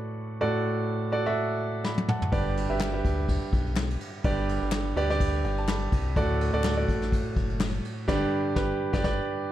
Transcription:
Already playing: A2 F#4 A4 B4 D5
0.41 A2 F#4 A4 D5
1.12 F#4 A4 D5
1.26 F#4 A4 E5
1.84 B5, snare
1.98 high tom
2.08 F#5 A5, mid tom
2.22 floor tom
2.32 G1 G2 D3 G4 B4 D5, kick, ride
2.57 ride
2.70 G1 G4 B4 E5
2.80 snare, clap, ride
2.93 G4 B4 E5
3.05 D2, kick, ride
3.29 kick, ride
3.53 B1, kick, ride
3.66 ride
3.76 snare, clap, ride
3.90 ride
4.00 ride
4.24 G1 G2 D3 G4 B4 D5, kick, ride
4.49 ride
4.62 G1
4.72 snare, clap, ride
4.96 D2 G4 B4 D5, ride
5.10 G4 B4 D5, snare
5.20 kick, ride
5.44 G1 G5, ride
5.57 A5, ride
5.68 B5, snare, clap, ride
5.92 C2, kick, ride
6.16 D2 A2 F#4 A4 D5, kick, ride
6.41 ride
6.53 D2 F#4 A4 D5
6.64 snare, clap, ride
6.77 F#4 A4 D5
6.88 A1, kick, ride
7.02 snare
7.12 kick, ride
7.36 F#1, kick, ride
7.50 ride
7.60 snare, clap, ride
7.74 ride
7.85 ride
8.08 G1 G2 D3 G4 B4 D5, kick, snare, crash
8.56 G1 G4 B4, kick, snare
8.93 G1 G4 B4 D5, kick, snare
9.04 G1 G4 B4 D5, kick, snare

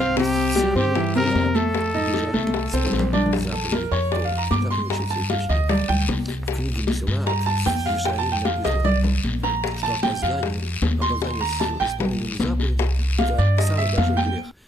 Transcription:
Already playing: C2 C4 C5
0.00 F5
0.16 C3 C4 G4, high bongo, high conga, long guiro
0.36 high conga
0.56 G3 G4, high bongo, high conga, short guiro
0.75 G2 C4 G4 C5, high bongo, high conga, short guiro
0.95 E3 E4, high bongo, high conga, long guiro
1.15 C3 C4 A#4, high bongo, high conga
1.35 F2, high bongo, low bongo, high conga, short guiro
1.55 A3 A4, high bongo, high conga, short guiro
1.75 high bongo, high conga, long guiro
1.94 D#4 D#5, high conga
2.14 high bongo, high conga, short guiro
2.33 C2 A3 A4, high bongo, high conga, short guiro
2.47 high conga
2.54 high bongo, long guiro
2.73 C2 C4 C5, high bongo
2.87 low conga
2.92 A#1, high bongo, low bongo, short guiro
2.99 low conga
3.13 D4 D5, high bongo, low conga, short guiro
3.26 low conga
3.33 high bongo, high conga, long guiro
3.52 A4, high conga
3.72 A#4, high bongo, high conga, short guiro
3.91 F2 C#5, high bongo, high conga, short guiro
4.11 D5, high bongo, high conga, long guiro
4.25 F5
4.31 high bongo, high conga
4.38 A#5
4.51 G2 D6, high bongo, low bongo, high conga, short guiro
4.70 C6, high bongo, short guiro
4.90 A#5, high bongo, high conga, long guiro
5.10 A5, high conga
5.30 F5, high bongo, high conga, short guiro
5.49 D2 D#5, high bongo, high conga, short guiro
5.69 D5, high bongo, high conga, low conga, long guiro
5.89 D2 G5, high bongo, high conga, low conga
6.09 C2, high bongo, low bongo, high conga, short guiro
6.28 high bongo, high conga, short guiro
6.48 high bongo, high conga, long guiro
6.69 high conga
6.87 high bongo, high conga, short guiro
7.07 G2, high bongo, high conga, short guiro
7.26 A#5, high bongo, high conga, long guiro
7.46 A5, high bongo, high conga
7.66 F2 G5, high bongo, low bongo, high conga, short guiro
7.86 F5, high bongo, short guiro
8.05 G5, high bongo, high conga, long guiro
8.19 A5
8.26 high conga
8.32 G5
8.45 F5, high bongo, high conga, short guiro
8.64 C2 D#5, high bongo, high conga, short guiro
8.84 D5, low bongo, high conga, low conga, long guiro
9.04 low bongo, high conga, low conga
9.24 A#1, high conga, short guiro
9.43 A#5, low bongo, high conga, short guiro
9.64 high bongo, high conga, long guiro
9.83 A5, high conga
10.03 G5, high bongo, high conga, short guiro
10.22 F2 F5, high bongo, high conga, short guiro
10.42 high bongo, high conga, long guiro
10.62 high bongo, high conga
10.82 D#2, high bongo, low bongo, high conga, short guiro
11.02 C6, high bongo, short guiro
11.22 high bongo, high conga, long guiro
11.41 A#5, high conga
11.60 A5, high bongo, high conga, short guiro
11.80 A#1 G5, high bongo, high conga, short guiro
12.00 high bongo, high conga, low conga, long guiro
12.20 A#1, high bongo, high conga
12.39 C2, high bongo, low bongo, high conga, short guiro
12.60 high bongo, high conga, short guiro
12.79 high bongo, high conga, long guiro
12.99 high conga
13.19 F5, high bongo, high conga, short guiro
13.38 G2 D5, high bongo, high conga, short guiro
13.58 D#5, high bongo, high conga, long guiro
13.78 E5, high bongo, high conga
13.97 F2 F5, high bongo, low bongo, high conga, short guiro
14.17 G5, high bongo, high conga, short guiro

